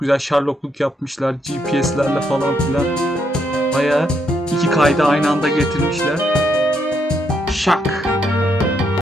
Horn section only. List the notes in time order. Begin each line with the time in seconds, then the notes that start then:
1.47 F3 F4
2.04 G3 G4
2.41 A#3 A#4
2.79 C4 C5
3.16 C4 C5
4.48 F3 F4
5.05 G3 G4
5.42 A#3 A#4
5.80 A#3 A#4
6.00 C4 C5
6.19 D#4 D#5
6.74 D#4 D#5
7.87 G3 G4
8.05 A#3 A#4
8.25 A#3 A#4
8.61 C4 C5
8.81 A#3 A#4